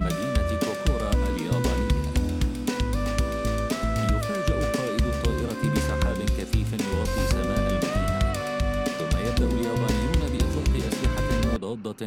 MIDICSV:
0, 0, Header, 1, 6, 480
1, 0, Start_track
1, 0, Key_signature, 1, "minor"
1, 0, Tempo, 515021
1, 1049, Time_signature, 4, 2, 24, 8
1, 10777, End_track
2, 0, Start_track
2, 0, Title_t, "Flugelhorn"
2, 0, Program_c, 0, 56
2, 97, Note_on_c, 0, 74, 110
2, 776, Note_off_c, 0, 74, 0
2, 818, Note_on_c, 0, 74, 99
2, 1037, Note_off_c, 0, 74, 0
2, 1057, Note_on_c, 0, 71, 101
2, 1277, Note_off_c, 0, 71, 0
2, 1294, Note_on_c, 0, 71, 95
2, 2215, Note_off_c, 0, 71, 0
2, 2503, Note_on_c, 0, 71, 94
2, 2741, Note_on_c, 0, 74, 103
2, 2755, Note_off_c, 0, 71, 0
2, 3458, Note_on_c, 0, 76, 104
2, 3472, Note_off_c, 0, 74, 0
2, 3931, Note_on_c, 0, 74, 121
2, 3945, Note_off_c, 0, 76, 0
2, 4648, Note_off_c, 0, 74, 0
2, 4653, Note_on_c, 0, 74, 92
2, 4894, Note_on_c, 0, 72, 97
2, 4908, Note_off_c, 0, 74, 0
2, 5063, Note_off_c, 0, 72, 0
2, 5069, Note_on_c, 0, 74, 59
2, 5138, Note_on_c, 0, 72, 98
2, 5152, Note_off_c, 0, 74, 0
2, 6095, Note_off_c, 0, 72, 0
2, 6341, Note_on_c, 0, 71, 96
2, 6560, Note_off_c, 0, 71, 0
2, 6586, Note_on_c, 0, 72, 96
2, 6825, Note_on_c, 0, 74, 113
2, 6839, Note_off_c, 0, 72, 0
2, 7304, Note_on_c, 0, 76, 110
2, 7318, Note_off_c, 0, 74, 0
2, 7786, Note_on_c, 0, 74, 117
2, 7800, Note_off_c, 0, 76, 0
2, 8500, Note_off_c, 0, 74, 0
2, 8507, Note_on_c, 0, 74, 94
2, 8748, Note_on_c, 0, 71, 98
2, 8762, Note_off_c, 0, 74, 0
2, 8980, Note_off_c, 0, 71, 0
2, 8990, Note_on_c, 0, 71, 100
2, 9904, Note_off_c, 0, 71, 0
2, 10181, Note_on_c, 0, 72, 99
2, 10661, Note_on_c, 0, 74, 119
2, 10675, Note_off_c, 0, 72, 0
2, 10777, Note_off_c, 0, 74, 0
2, 10777, End_track
3, 0, Start_track
3, 0, Title_t, "Tine electric piano"
3, 0, Program_c, 1, 4
3, 0, Control_c, 1, 64, 127
3, 0, Note_on_c, 1, 55, 66
3, 0, Note_on_c, 1, 62, 62
3, 0, Note_on_c, 1, 64, 64
3, 0, Note_on_c, 1, 66, 61
3, 0, Note_on_c, 1, 71, 77
3, 1009, Note_off_c, 1, 55, 0
3, 1010, Note_off_c, 1, 62, 0
3, 1014, Note_off_c, 1, 64, 0
3, 1017, Note_off_c, 1, 66, 0
3, 1020, Note_off_c, 1, 71, 0
3, 1036, Note_on_c, 1, 57, 73
3, 1042, Note_on_c, 1, 59, 62
3, 1049, Note_on_c, 1, 62, 64
3, 1052, Note_on_c, 1, 65, 63
3, 1056, Note_on_c, 1, 71, 72
3, 1060, Control_c, 1, 64, 0
3, 1225, Control_c, 1, 64, 127
3, 1984, Note_off_c, 1, 57, 0
3, 1987, Note_off_c, 1, 59, 0
3, 1990, Note_off_c, 1, 62, 0
3, 1992, Note_off_c, 1, 65, 0
3, 1994, Note_off_c, 1, 71, 0
3, 1996, Note_on_c, 1, 55, 64
3, 2000, Note_on_c, 1, 59, 73
3, 2009, Note_on_c, 1, 62, 76
3, 2015, Note_on_c, 1, 64, 73
3, 2017, Note_on_c, 1, 71, 84
3, 2023, Control_c, 1, 64, 0
3, 2055, Note_on_c, 1, 56, 78
3, 2061, Note_off_c, 1, 55, 0
3, 2193, Control_c, 1, 64, 127
3, 2946, Note_off_c, 1, 59, 0
3, 2950, Note_off_c, 1, 62, 0
3, 2953, Note_off_c, 1, 64, 0
3, 2954, Note_off_c, 1, 71, 0
3, 2961, Note_on_c, 1, 57, 68
3, 2966, Note_on_c, 1, 60, 64
3, 2972, Note_on_c, 1, 64, 64
3, 2974, Note_off_c, 1, 56, 0
3, 2975, Note_on_c, 1, 67, 63
3, 2982, Control_c, 1, 64, 0
3, 2983, Note_on_c, 1, 71, 78
3, 3152, Control_c, 1, 64, 127
3, 4142, Note_off_c, 1, 57, 0
3, 4144, Note_off_c, 1, 60, 0
3, 4147, Note_off_c, 1, 64, 0
3, 4149, Note_off_c, 1, 67, 0
3, 4153, Note_off_c, 1, 71, 0
3, 4164, Note_on_c, 1, 57, 50
3, 4164, Note_on_c, 1, 60, 48
3, 4168, Note_on_c, 1, 64, 45
3, 4168, Note_on_c, 1, 67, 47
3, 4174, Note_on_c, 1, 71, 55
3, 4865, Note_off_c, 1, 57, 0
3, 4872, Note_off_c, 1, 60, 0
3, 4876, Note_on_c, 1, 57, 65
3, 4883, Note_on_c, 1, 60, 64
3, 4888, Note_on_c, 1, 62, 66
3, 4890, Note_off_c, 1, 64, 0
3, 4890, Note_off_c, 1, 67, 0
3, 4892, Note_off_c, 1, 71, 0
3, 4896, Note_on_c, 1, 66, 66
3, 4898, Note_on_c, 1, 72, 74
3, 4904, Control_c, 1, 64, 0
3, 5075, Control_c, 1, 64, 127
3, 6767, Note_off_c, 1, 57, 0
3, 6771, Note_off_c, 1, 60, 0
3, 6773, Note_off_c, 1, 62, 0
3, 6777, Note_off_c, 1, 66, 0
3, 6778, Note_off_c, 1, 72, 0
3, 6797, Note_on_c, 1, 55, 71
3, 6804, Note_on_c, 1, 59, 62
3, 6808, Note_on_c, 1, 62, 65
3, 6814, Note_on_c, 1, 66, 64
3, 6820, Note_on_c, 1, 71, 76
3, 6825, Control_c, 1, 64, 0
3, 7011, Control_c, 1, 64, 127
3, 8688, Note_off_c, 1, 55, 0
3, 8691, Note_off_c, 1, 59, 0
3, 8693, Note_off_c, 1, 62, 0
3, 8696, Note_off_c, 1, 66, 0
3, 8699, Note_off_c, 1, 71, 0
3, 8723, Note_on_c, 1, 57, 73
3, 8730, Note_on_c, 1, 59, 60
3, 8734, Note_on_c, 1, 62, 65
3, 8739, Note_on_c, 1, 65, 60
3, 8746, Control_c, 1, 64, 0
3, 8747, Note_on_c, 1, 71, 76
3, 8915, Control_c, 1, 64, 127
3, 9668, Note_off_c, 1, 57, 0
3, 9672, Note_off_c, 1, 59, 0
3, 9674, Note_off_c, 1, 62, 0
3, 9677, Note_off_c, 1, 65, 0
3, 9680, Note_on_c, 1, 56, 81
3, 9681, Note_off_c, 1, 71, 0
3, 9688, Note_on_c, 1, 62, 71
3, 9693, Note_on_c, 1, 64, 75
3, 9697, Note_on_c, 1, 67, 72
3, 9703, Note_on_c, 1, 72, 89
3, 9706, Control_c, 1, 64, 0
3, 9882, Control_c, 1, 64, 127
3, 10627, Note_off_c, 1, 56, 0
3, 10631, Note_off_c, 1, 62, 0
3, 10634, Note_off_c, 1, 64, 0
3, 10636, Note_off_c, 1, 67, 0
3, 10639, Note_off_c, 1, 72, 0
3, 10640, Note_on_c, 1, 57, 70
3, 10647, Note_on_c, 1, 60, 63
3, 10651, Note_on_c, 1, 64, 68
3, 10654, Note_on_c, 1, 67, 65
3, 10663, Control_c, 1, 64, 0
3, 10663, Note_on_c, 1, 72, 73
3, 10777, Note_off_c, 1, 57, 0
3, 10777, Note_off_c, 1, 60, 0
3, 10777, Note_off_c, 1, 64, 0
3, 10777, Note_off_c, 1, 67, 0
3, 10777, Note_off_c, 1, 72, 0
3, 10777, End_track
4, 0, Start_track
4, 0, Title_t, "String section"
4, 0, Program_c, 2, 48
4, 6797, Note_on_c, 2, 55, 69
4, 6797, Note_on_c, 2, 66, 83
4, 6800, Note_on_c, 2, 50, 78
4, 6800, Note_on_c, 2, 59, 69
4, 8706, Note_off_c, 2, 55, 0
4, 8706, Note_off_c, 2, 66, 0
4, 8707, Note_off_c, 2, 50, 0
4, 8729, Note_on_c, 2, 65, 84
4, 8731, Note_on_c, 2, 50, 77
4, 8735, Note_on_c, 2, 57, 68
4, 9658, Note_off_c, 2, 59, 0
4, 9682, Note_off_c, 2, 65, 0
4, 9684, Note_off_c, 2, 57, 0
4, 9693, Note_on_c, 2, 64, 89
4, 9698, Note_on_c, 2, 60, 71
4, 9699, Note_on_c, 2, 56, 74
4, 10633, Note_off_c, 2, 50, 0
4, 10644, Note_on_c, 2, 55, 70
4, 10646, Note_off_c, 2, 56, 0
4, 10646, Note_off_c, 2, 60, 0
4, 10651, Note_on_c, 2, 48, 78
4, 10651, Note_on_c, 2, 57, 73
4, 10777, Note_off_c, 2, 48, 0
4, 10777, Note_off_c, 2, 55, 0
4, 10777, Note_off_c, 2, 57, 0
4, 10777, Note_off_c, 2, 64, 0
4, 10777, End_track
5, 0, Start_track
5, 0, Title_t, "Fingered electric bass"
5, 0, Program_c, 3, 33
5, 0, Note_on_c, 3, 52, 99
5, 126, Note_off_c, 3, 52, 0
5, 330, Note_on_c, 3, 40, 93
5, 514, Note_off_c, 3, 40, 0
5, 805, Note_on_c, 3, 34, 100
5, 991, Note_off_c, 3, 34, 0
5, 1046, Note_on_c, 3, 35, 108
5, 1231, Note_off_c, 3, 35, 0
5, 1403, Note_on_c, 3, 47, 105
5, 1497, Note_off_c, 3, 47, 0
5, 1525, Note_on_c, 3, 35, 106
5, 1710, Note_off_c, 3, 35, 0
5, 1767, Note_on_c, 3, 38, 96
5, 1952, Note_off_c, 3, 38, 0
5, 2011, Note_on_c, 3, 40, 120
5, 2249, Note_off_c, 3, 40, 0
5, 2249, Note_on_c, 3, 35, 95
5, 2433, Note_off_c, 3, 35, 0
5, 2608, Note_on_c, 3, 33, 90
5, 2701, Note_off_c, 3, 33, 0
5, 2726, Note_on_c, 3, 31, 97
5, 2844, Note_off_c, 3, 31, 0
5, 2844, Note_on_c, 3, 32, 91
5, 2967, Note_off_c, 3, 32, 0
5, 2967, Note_on_c, 3, 33, 122
5, 3152, Note_off_c, 3, 33, 0
5, 3206, Note_on_c, 3, 33, 103
5, 3391, Note_off_c, 3, 33, 0
5, 3564, Note_on_c, 3, 33, 115
5, 3658, Note_off_c, 3, 33, 0
5, 3684, Note_on_c, 3, 45, 107
5, 3962, Note_off_c, 3, 45, 0
5, 4170, Note_on_c, 3, 33, 97
5, 4354, Note_off_c, 3, 33, 0
5, 4646, Note_on_c, 3, 37, 98
5, 4832, Note_off_c, 3, 37, 0
5, 4888, Note_on_c, 3, 38, 102
5, 5073, Note_off_c, 3, 38, 0
5, 5244, Note_on_c, 3, 50, 98
5, 5339, Note_off_c, 3, 50, 0
5, 5366, Note_on_c, 3, 38, 106
5, 5607, Note_off_c, 3, 38, 0
5, 5607, Note_on_c, 3, 42, 100
5, 5884, Note_off_c, 3, 42, 0
5, 6087, Note_on_c, 3, 45, 96
5, 6273, Note_off_c, 3, 45, 0
5, 6449, Note_on_c, 3, 40, 90
5, 6542, Note_off_c, 3, 40, 0
5, 6565, Note_on_c, 3, 29, 85
5, 6660, Note_off_c, 3, 29, 0
5, 6684, Note_on_c, 3, 30, 100
5, 6811, Note_off_c, 3, 30, 0
5, 6811, Note_on_c, 3, 31, 115
5, 6995, Note_off_c, 3, 31, 0
5, 7047, Note_on_c, 3, 31, 102
5, 7232, Note_off_c, 3, 31, 0
5, 7408, Note_on_c, 3, 31, 96
5, 7529, Note_on_c, 3, 43, 101
5, 7543, Note_off_c, 3, 31, 0
5, 7806, Note_off_c, 3, 43, 0
5, 8012, Note_on_c, 3, 31, 93
5, 8196, Note_off_c, 3, 31, 0
5, 8493, Note_on_c, 3, 34, 93
5, 8677, Note_off_c, 3, 34, 0
5, 8732, Note_on_c, 3, 35, 113
5, 8916, Note_off_c, 3, 35, 0
5, 9090, Note_on_c, 3, 47, 102
5, 9183, Note_off_c, 3, 47, 0
5, 9212, Note_on_c, 3, 35, 101
5, 9396, Note_off_c, 3, 35, 0
5, 9449, Note_on_c, 3, 38, 101
5, 9634, Note_off_c, 3, 38, 0
5, 9691, Note_on_c, 3, 40, 109
5, 9875, Note_off_c, 3, 40, 0
5, 9934, Note_on_c, 3, 36, 97
5, 10117, Note_off_c, 3, 36, 0
5, 10291, Note_on_c, 3, 34, 88
5, 10384, Note_off_c, 3, 34, 0
5, 10408, Note_on_c, 3, 31, 104
5, 10502, Note_off_c, 3, 31, 0
5, 10528, Note_on_c, 3, 32, 100
5, 10622, Note_off_c, 3, 32, 0
5, 10652, Note_on_c, 3, 33, 116
5, 10777, Note_off_c, 3, 33, 0
5, 10777, End_track
6, 0, Start_track
6, 0, Title_t, "Drums"
6, 92, Note_on_c, 9, 51, 88
6, 186, Note_off_c, 9, 51, 0
6, 206, Note_on_c, 9, 51, 45
6, 300, Note_off_c, 9, 51, 0
6, 326, Note_on_c, 9, 51, 58
6, 331, Note_on_c, 9, 36, 92
6, 420, Note_off_c, 9, 51, 0
6, 424, Note_off_c, 9, 36, 0
6, 456, Note_on_c, 9, 51, 42
6, 549, Note_off_c, 9, 51, 0
6, 569, Note_on_c, 9, 51, 83
6, 576, Note_on_c, 9, 38, 113
6, 662, Note_off_c, 9, 51, 0
6, 669, Note_off_c, 9, 38, 0
6, 692, Note_on_c, 9, 51, 51
6, 785, Note_off_c, 9, 51, 0
6, 806, Note_on_c, 9, 36, 97
6, 807, Note_on_c, 9, 51, 70
6, 900, Note_off_c, 9, 36, 0
6, 900, Note_off_c, 9, 51, 0
6, 927, Note_on_c, 9, 51, 45
6, 1021, Note_off_c, 9, 51, 0
6, 1045, Note_on_c, 9, 51, 83
6, 1048, Note_on_c, 9, 36, 123
6, 1138, Note_off_c, 9, 51, 0
6, 1141, Note_off_c, 9, 36, 0
6, 1169, Note_on_c, 9, 51, 46
6, 1262, Note_off_c, 9, 51, 0
6, 1289, Note_on_c, 9, 51, 61
6, 1382, Note_off_c, 9, 51, 0
6, 1418, Note_on_c, 9, 51, 47
6, 1511, Note_off_c, 9, 51, 0
6, 1527, Note_on_c, 9, 51, 82
6, 1536, Note_on_c, 9, 38, 120
6, 1620, Note_off_c, 9, 51, 0
6, 1629, Note_off_c, 9, 38, 0
6, 1653, Note_on_c, 9, 51, 37
6, 1746, Note_off_c, 9, 51, 0
6, 1769, Note_on_c, 9, 36, 88
6, 1769, Note_on_c, 9, 51, 60
6, 1862, Note_off_c, 9, 36, 0
6, 1862, Note_off_c, 9, 51, 0
6, 1898, Note_on_c, 9, 51, 43
6, 1992, Note_off_c, 9, 51, 0
6, 2010, Note_on_c, 9, 36, 102
6, 2021, Note_on_c, 9, 51, 81
6, 2103, Note_off_c, 9, 36, 0
6, 2114, Note_off_c, 9, 51, 0
6, 2131, Note_on_c, 9, 51, 45
6, 2225, Note_off_c, 9, 51, 0
6, 2250, Note_on_c, 9, 36, 99
6, 2250, Note_on_c, 9, 51, 58
6, 2343, Note_off_c, 9, 36, 0
6, 2343, Note_off_c, 9, 51, 0
6, 2374, Note_on_c, 9, 51, 42
6, 2467, Note_off_c, 9, 51, 0
6, 2489, Note_on_c, 9, 51, 81
6, 2497, Note_on_c, 9, 38, 114
6, 2582, Note_off_c, 9, 51, 0
6, 2590, Note_off_c, 9, 38, 0
6, 2608, Note_on_c, 9, 36, 96
6, 2612, Note_on_c, 9, 51, 46
6, 2701, Note_off_c, 9, 36, 0
6, 2705, Note_off_c, 9, 51, 0
6, 2728, Note_on_c, 9, 51, 68
6, 2822, Note_off_c, 9, 51, 0
6, 2848, Note_on_c, 9, 51, 43
6, 2852, Note_on_c, 9, 38, 37
6, 2942, Note_off_c, 9, 51, 0
6, 2945, Note_off_c, 9, 38, 0
6, 2968, Note_on_c, 9, 36, 126
6, 2970, Note_on_c, 9, 51, 84
6, 3061, Note_off_c, 9, 36, 0
6, 3064, Note_off_c, 9, 51, 0
6, 3093, Note_on_c, 9, 51, 50
6, 3187, Note_off_c, 9, 51, 0
6, 3211, Note_on_c, 9, 51, 62
6, 3221, Note_on_c, 9, 38, 40
6, 3305, Note_off_c, 9, 51, 0
6, 3314, Note_off_c, 9, 38, 0
6, 3335, Note_on_c, 9, 51, 45
6, 3429, Note_off_c, 9, 51, 0
6, 3446, Note_on_c, 9, 51, 81
6, 3455, Note_on_c, 9, 38, 120
6, 3539, Note_off_c, 9, 51, 0
6, 3548, Note_off_c, 9, 38, 0
6, 3568, Note_on_c, 9, 51, 37
6, 3661, Note_off_c, 9, 51, 0
6, 3687, Note_on_c, 9, 51, 60
6, 3699, Note_on_c, 9, 38, 38
6, 3780, Note_off_c, 9, 51, 0
6, 3792, Note_off_c, 9, 38, 0
6, 3809, Note_on_c, 9, 36, 91
6, 3813, Note_on_c, 9, 51, 44
6, 3902, Note_off_c, 9, 36, 0
6, 3906, Note_off_c, 9, 51, 0
6, 3938, Note_on_c, 9, 51, 88
6, 4031, Note_off_c, 9, 51, 0
6, 4050, Note_on_c, 9, 51, 44
6, 4143, Note_off_c, 9, 51, 0
6, 4168, Note_on_c, 9, 51, 56
6, 4171, Note_on_c, 9, 36, 95
6, 4261, Note_off_c, 9, 51, 0
6, 4264, Note_off_c, 9, 36, 0
6, 4295, Note_on_c, 9, 51, 41
6, 4297, Note_on_c, 9, 38, 40
6, 4389, Note_off_c, 9, 51, 0
6, 4391, Note_off_c, 9, 38, 0
6, 4412, Note_on_c, 9, 51, 83
6, 4420, Note_on_c, 9, 38, 117
6, 4505, Note_off_c, 9, 51, 0
6, 4513, Note_off_c, 9, 38, 0
6, 4535, Note_on_c, 9, 51, 49
6, 4628, Note_off_c, 9, 51, 0
6, 4648, Note_on_c, 9, 36, 98
6, 4652, Note_on_c, 9, 51, 68
6, 4741, Note_off_c, 9, 36, 0
6, 4745, Note_off_c, 9, 51, 0
6, 4775, Note_on_c, 9, 51, 44
6, 4778, Note_on_c, 9, 38, 37
6, 4868, Note_off_c, 9, 51, 0
6, 4871, Note_off_c, 9, 38, 0
6, 4890, Note_on_c, 9, 36, 127
6, 4892, Note_on_c, 9, 51, 79
6, 4983, Note_off_c, 9, 36, 0
6, 4986, Note_off_c, 9, 51, 0
6, 5015, Note_on_c, 9, 51, 48
6, 5109, Note_off_c, 9, 51, 0
6, 5127, Note_on_c, 9, 51, 61
6, 5220, Note_off_c, 9, 51, 0
6, 5255, Note_on_c, 9, 51, 49
6, 5348, Note_off_c, 9, 51, 0
6, 5363, Note_on_c, 9, 51, 81
6, 5372, Note_on_c, 9, 38, 118
6, 5456, Note_off_c, 9, 51, 0
6, 5465, Note_off_c, 9, 38, 0
6, 5488, Note_on_c, 9, 51, 36
6, 5581, Note_off_c, 9, 51, 0
6, 5604, Note_on_c, 9, 51, 61
6, 5608, Note_on_c, 9, 36, 91
6, 5697, Note_off_c, 9, 51, 0
6, 5701, Note_off_c, 9, 36, 0
6, 5735, Note_on_c, 9, 51, 46
6, 5828, Note_off_c, 9, 51, 0
6, 5848, Note_on_c, 9, 36, 96
6, 5852, Note_on_c, 9, 51, 84
6, 5942, Note_off_c, 9, 36, 0
6, 5945, Note_off_c, 9, 51, 0
6, 5965, Note_on_c, 9, 51, 46
6, 6058, Note_off_c, 9, 51, 0
6, 6083, Note_on_c, 9, 51, 58
6, 6089, Note_on_c, 9, 36, 93
6, 6176, Note_off_c, 9, 51, 0
6, 6182, Note_off_c, 9, 36, 0
6, 6212, Note_on_c, 9, 51, 41
6, 6305, Note_off_c, 9, 51, 0
6, 6326, Note_on_c, 9, 51, 80
6, 6333, Note_on_c, 9, 38, 116
6, 6419, Note_off_c, 9, 51, 0
6, 6427, Note_off_c, 9, 38, 0
6, 6450, Note_on_c, 9, 51, 48
6, 6543, Note_off_c, 9, 51, 0
6, 6571, Note_on_c, 9, 46, 82
6, 6571, Note_on_c, 9, 51, 66
6, 6664, Note_off_c, 9, 46, 0
6, 6664, Note_off_c, 9, 51, 0
6, 6691, Note_on_c, 9, 51, 44
6, 6694, Note_on_c, 9, 38, 36
6, 6784, Note_off_c, 9, 51, 0
6, 6788, Note_off_c, 9, 38, 0
6, 6809, Note_on_c, 9, 44, 68
6, 6810, Note_on_c, 9, 36, 126
6, 6810, Note_on_c, 9, 51, 79
6, 6902, Note_off_c, 9, 44, 0
6, 6904, Note_off_c, 9, 36, 0
6, 6904, Note_off_c, 9, 51, 0
6, 6929, Note_on_c, 9, 51, 50
6, 7022, Note_off_c, 9, 51, 0
6, 7048, Note_on_c, 9, 51, 58
6, 7141, Note_off_c, 9, 51, 0
6, 7170, Note_on_c, 9, 51, 47
6, 7263, Note_off_c, 9, 51, 0
6, 7284, Note_on_c, 9, 51, 82
6, 7293, Note_on_c, 9, 38, 119
6, 7377, Note_off_c, 9, 51, 0
6, 7386, Note_off_c, 9, 38, 0
6, 7407, Note_on_c, 9, 51, 35
6, 7500, Note_off_c, 9, 51, 0
6, 7527, Note_on_c, 9, 51, 61
6, 7620, Note_off_c, 9, 51, 0
6, 7650, Note_on_c, 9, 36, 87
6, 7651, Note_on_c, 9, 51, 46
6, 7743, Note_off_c, 9, 36, 0
6, 7744, Note_off_c, 9, 51, 0
6, 7775, Note_on_c, 9, 51, 86
6, 7868, Note_off_c, 9, 51, 0
6, 7889, Note_on_c, 9, 51, 45
6, 7982, Note_off_c, 9, 51, 0
6, 8013, Note_on_c, 9, 36, 99
6, 8013, Note_on_c, 9, 51, 56
6, 8106, Note_off_c, 9, 36, 0
6, 8106, Note_off_c, 9, 51, 0
6, 8140, Note_on_c, 9, 51, 38
6, 8233, Note_off_c, 9, 51, 0
6, 8254, Note_on_c, 9, 51, 80
6, 8261, Note_on_c, 9, 38, 114
6, 8347, Note_off_c, 9, 51, 0
6, 8354, Note_off_c, 9, 38, 0
6, 8382, Note_on_c, 9, 51, 47
6, 8475, Note_off_c, 9, 51, 0
6, 8493, Note_on_c, 9, 36, 97
6, 8501, Note_on_c, 9, 51, 73
6, 8586, Note_off_c, 9, 36, 0
6, 8594, Note_off_c, 9, 51, 0
6, 8620, Note_on_c, 9, 51, 42
6, 8624, Note_on_c, 9, 38, 39
6, 8714, Note_off_c, 9, 51, 0
6, 8717, Note_off_c, 9, 38, 0
6, 8733, Note_on_c, 9, 36, 123
6, 8738, Note_on_c, 9, 51, 79
6, 8827, Note_off_c, 9, 36, 0
6, 8831, Note_off_c, 9, 51, 0
6, 8857, Note_on_c, 9, 51, 47
6, 8950, Note_off_c, 9, 51, 0
6, 8974, Note_on_c, 9, 51, 65
6, 9068, Note_off_c, 9, 51, 0
6, 9099, Note_on_c, 9, 51, 50
6, 9192, Note_off_c, 9, 51, 0
6, 9210, Note_on_c, 9, 51, 82
6, 9219, Note_on_c, 9, 38, 117
6, 9303, Note_off_c, 9, 51, 0
6, 9313, Note_off_c, 9, 38, 0
6, 9332, Note_on_c, 9, 51, 37
6, 9425, Note_off_c, 9, 51, 0
6, 9448, Note_on_c, 9, 51, 64
6, 9450, Note_on_c, 9, 36, 99
6, 9460, Note_on_c, 9, 38, 39
6, 9541, Note_off_c, 9, 51, 0
6, 9544, Note_off_c, 9, 36, 0
6, 9553, Note_off_c, 9, 38, 0
6, 9574, Note_on_c, 9, 51, 46
6, 9667, Note_off_c, 9, 51, 0
6, 9692, Note_on_c, 9, 36, 109
6, 9698, Note_on_c, 9, 51, 90
6, 9785, Note_off_c, 9, 36, 0
6, 9791, Note_off_c, 9, 51, 0
6, 9813, Note_on_c, 9, 51, 45
6, 9906, Note_off_c, 9, 51, 0
6, 9932, Note_on_c, 9, 51, 59
6, 9934, Note_on_c, 9, 36, 98
6, 10025, Note_off_c, 9, 51, 0
6, 10027, Note_off_c, 9, 36, 0
6, 10058, Note_on_c, 9, 51, 40
6, 10060, Note_on_c, 9, 38, 39
6, 10151, Note_off_c, 9, 51, 0
6, 10153, Note_off_c, 9, 38, 0
6, 10173, Note_on_c, 9, 51, 76
6, 10181, Note_on_c, 9, 38, 120
6, 10266, Note_off_c, 9, 51, 0
6, 10274, Note_off_c, 9, 38, 0
6, 10292, Note_on_c, 9, 36, 89
6, 10297, Note_on_c, 9, 51, 48
6, 10385, Note_off_c, 9, 36, 0
6, 10391, Note_off_c, 9, 51, 0
6, 10414, Note_on_c, 9, 51, 71
6, 10507, Note_off_c, 9, 51, 0
6, 10536, Note_on_c, 9, 51, 44
6, 10539, Note_on_c, 9, 38, 36
6, 10629, Note_off_c, 9, 51, 0
6, 10632, Note_off_c, 9, 38, 0
6, 10652, Note_on_c, 9, 36, 116
6, 10652, Note_on_c, 9, 51, 84
6, 10745, Note_off_c, 9, 36, 0
6, 10745, Note_off_c, 9, 51, 0
6, 10777, End_track
0, 0, End_of_file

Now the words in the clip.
مدينة كوكورا اليابانية. يفاجأ قائد الطائرة بسحاب كثيف يغطي سماء المدينة. ثم يبدأ اليابانيون بإطلاق أسلحة مضادة